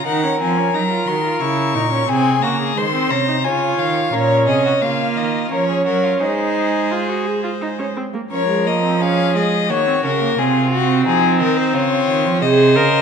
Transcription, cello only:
0.07 D#3
0.41 F3
0.74 F#3
1.08 D#3
1.41 C#3
1.75 A#2
2.09 C3
2.42 C#3
2.77 D#3
3.11 C3
3.45 C#3
3.79 D#3
4.13 A#2
4.48 C3
4.82 C#3
5.17 D#3
5.51 F3
5.86 F#3
6.21 G#3
8.31 F3
9.69 D#3
10.04 C#3
10.38 C3
11.06 F3
11.40 D#3
11.74 C#3
12.08 D#3
12.25 F3
12.42 C3
12.76 C#3

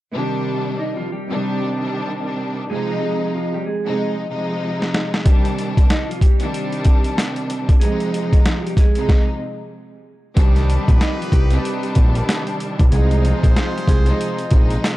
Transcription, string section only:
0.14 C3 D#3 G3 D4
1.30 C3 D#3 G3 D4
2.69 C3 F3 G#3 D#4
3.85 C3 F3 G#3 D#4
4.30 C3 F3 G#3 D#4
5.24 C3 D#3 G3 D4
6.40 C3 D#3 G3 D4
7.80 C3 F3 G#3 D#4
8.96 C3 F3 G#3 D#4
10.35 C3 D#3 G3 D4
11.51 C3 D#3 G3 D4
12.91 C3 F3 G#3 D#4
14.06 C3 F3 G#3 D#4
14.51 C3 F3 G#3 D#4

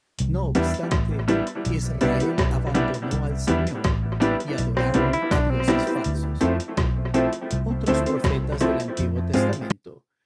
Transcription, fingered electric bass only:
0.20 C2
0.57 E2
0.92 A1
1.66 B1
2.03 C2
2.39 B1
3.12 C2
3.49 E2
3.85 A1
4.59 B1
4.96 C2
5.32 B1
6.06 D2
6.42 F2
6.78 B1
7.52 C2
7.89 D2
8.25 C2
8.99 F2
9.36 G#2

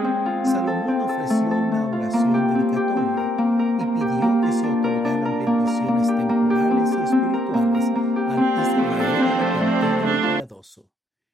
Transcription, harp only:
Already playing: G#3 A#3 F4 G#4
0.04 C4
0.26 F4
0.47 C4
0.67 A4
0.88 C4
1.09 A4
1.30 A3
1.51 A4
1.72 A3
1.93 F4
2.13 A#3
2.34 G4
2.55 C4
2.76 G4
2.97 C4
3.17 A#4
3.38 A#3
3.59 A#4
3.81 A#3
4.01 G4
4.22 A#3
4.43 F4
4.63 D4
4.84 A#4
5.05 D4
5.25 A#4
5.47 A#3
5.67 A#4
5.88 A#3
6.08 G4
6.29 A#3
6.50 G4
6.71 C4
6.92 G4
7.12 C4
7.33 A#4
7.54 A#3
7.75 A#4
7.95 A#3
8.16 G4
8.37 C4
8.58 F4
8.78 C4
9.00 A4
9.20 C4
9.41 A4
9.61 A3
9.82 A4
10.02 A3
10.23 F4

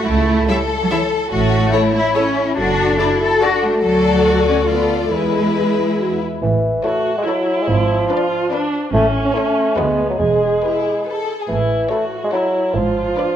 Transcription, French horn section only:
0.49 E4 C#5
0.91 E4 C#5
1.31 E4 C#5
2.57 F#4 A4
4.68 F4
5.12 E4 B4
5.55 G#4
5.78 E4
5.99 F#4
6.21 E4

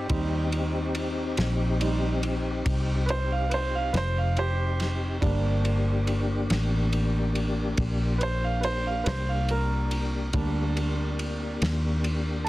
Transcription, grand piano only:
Already playing: G4
0.09 G3 C4 D#4
1.80 G3 C4 D#4
3.06 B4
3.10 C5
3.32 F5
3.50 B4
3.54 C5
3.75 F5
3.93 B4
3.97 C5
4.18 F5
4.38 G4 C5
5.21 G3 A#3 D4
8.18 B4
8.23 C5
8.44 F5
8.61 B4 C5
8.87 F5
9.04 B4
9.08 C5
9.29 F5
9.51 A#4
10.33 G3 A#3 D4
12.45 A5

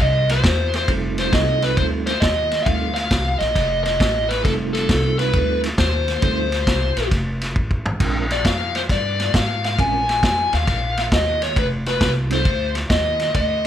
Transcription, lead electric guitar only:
0.02 D#5
0.31 C5
0.76 C5
1.19 C5
1.34 D#5
1.63 B4
1.77 C5
2.06 C5
2.20 D#5
2.63 E5 F5
2.95 F5
3.39 D#5
3.84 D#5
4.29 B4
4.44 A4
4.73 A4
5.19 B4
5.78 C5
6.23 C5
8.32 D5
8.46 F5
8.76 C5
8.91 D5
9.36 F5
9.65 F5
9.80 G#5
10.09 G#5
10.25 G#5
10.54 F5
10.99 F5
11.13 D#5
11.43 C#5
11.58 B4
11.88 B4
12.03 B4
12.33 C5
12.90 D#5
13.35 D#5

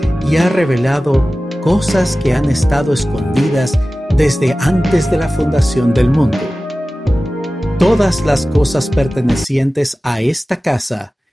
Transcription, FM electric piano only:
Already playing: F3 A#3 C#4 D#4 G4
1.12 F3 A#3 C4 D#4 G#4
2.61 F3 G#3 C4 D#4 G5
4.09 F3 A#3 C#4 D#4 G#4
5.57 F3 A#3 C#4 D#4 G4
7.05 F3 A#3 C4 D#4 G#4
8.54 F3 G#3 C4 D#4 G4

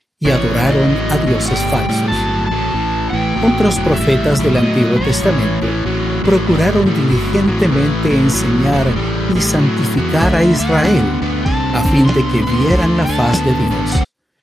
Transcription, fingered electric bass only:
0.25 A1
0.64 A1
0.87 A1
1.26 A1
1.50 G1
1.89 A2
2.12 G1
2.50 A1
2.74 A1
3.13 A1
3.36 A1
3.76 E1
3.99 A1
4.38 A1
4.61 A2
4.99 A1
5.22 A1
5.62 A1
5.85 A1
6.24 A1
6.49 G1
6.87 A2
7.11 G1
7.49 A1
7.72 A1
8.12 A1
8.34 A1
8.73 E1
8.96 A1
9.35 A1
9.58 A2
9.98 E2
10.21 D2
10.60 D2
10.83 D2
11.22 D2
11.46 C2
11.85 D3
12.07 C2
12.46 D2
12.70 D2
13.09 D2
13.32 D2
13.70 A1
13.95 D2

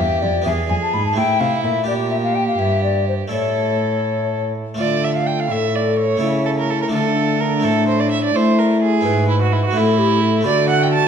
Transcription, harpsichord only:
Already playing: G4
0.00 E2
0.23 F2
0.42 B3 D4 G#4
0.46 E2
0.70 F2
0.94 G#2
1.13 A3 C4 E4
1.18 A2
1.41 C3
1.65 A#2
1.84 D4 G4
1.88 A#2
2.59 G2
3.28 A3 E4 A4
3.32 A2
4.74 A3 F4 A4
4.79 D3
5.50 A2
6.17 A3 E4 A4
6.21 C#3
6.88 A3 D4 F4
6.93 D3
7.59 A3 C4 E4
7.64 A2
8.35 A3
9.01 B3 E4
9.06 G#2
9.71 A3 C4 E4
9.75 A2
10.41 A3 C4 F#4
10.45 D3

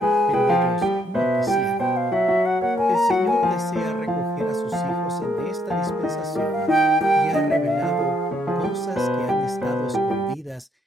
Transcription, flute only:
0.01 G#5
0.34 G5
1.15 E5
1.48 G5
1.80 G5
1.97 F5
2.13 E5
2.46 F#5
2.62 F#5
2.78 G#5
2.94 A#5
3.10 F#5
3.27 G#5
6.37 D#5
6.53 F5
6.69 G5
7.02 G5
7.34 D#5
7.51 E5
7.66 F5

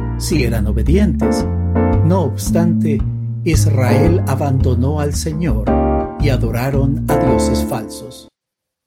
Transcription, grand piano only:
1.21 A#3 C4 D4 F4 A4
1.75 A#3 C4 D4 F4 A4
3.88 A#3 C4 D4 F4 G#4
5.67 A#3 C#4 D#4 F4 G4
7.09 C4 D4 E4 F4 A4
7.26 C4 D4 E4 F4 A4

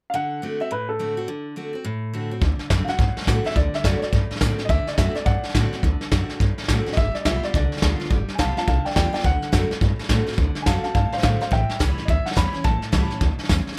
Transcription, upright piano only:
0.10 F5
0.15 F#5
0.61 E5
0.72 B4
0.89 A4
2.84 F5
2.89 F#5
3.46 E5
3.57 D5
3.75 E5
3.85 D5
3.99 C#5
4.03 D5
4.65 D#5
4.70 E5
4.88 D5
4.94 D#5
4.98 E5
5.15 D5
5.25 D5 F#5
6.93 D#5
6.97 E5
7.14 D5
7.21 D#5
7.26 E5
7.44 D5
7.55 D5
8.35 G#5
8.39 F5 A5
8.58 F5 A5
8.68 F5 A5
8.85 D5 G5
8.96 D5 G5
9.13 D5 G5
9.25 F#5
10.62 G#5
10.67 F5 A5
10.84 F5 A5
10.95 F5 A5
11.13 C5 F5
11.24 C5 F5
11.42 C5 F5
11.52 E5 G5
12.05 D#5
12.10 E5
12.26 F#5
12.37 B5
12.64 A5

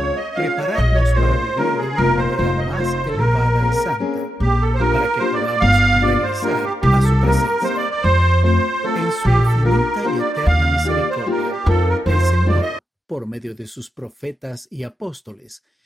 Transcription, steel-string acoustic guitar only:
Already playing: G#3 C4 C#4 F4
0.37 G#3 C4 C#4 F4
1.16 G#3 A#3 C#4 F4
1.58 G#3 A#3 C#4 F4
1.99 A#3 C4 D#4 F4
2.38 A3 C4 D#4 F4
2.79 A3 C4 D#4 F4
3.59 A#3 C4 C#4 G#4
4.00 A#3 C4 C#4 G#4
4.79 A#3 D4 F4 G4
5.21 A#3 D4 F4 G4
6.01 A#3 D4 F4 G4
6.42 A#3 D4 F4 G4
7.22 A#3 C4 D#4 G4
7.61 A#3 C4 D#4 G4
8.43 A3 C4 F4 A4
8.84 A3 C4 F4 A4
9.65 A#3 D4 F4 G4
10.04 A#3 D4 F4 G4
10.85 A#3 D#4 F4 G4
11.26 A#3 D#4 F4 G4
11.66 C4 D#4 F4 A#4
12.07 C4 D#4 F4 A4
12.46 C4 D#4 F4 A4

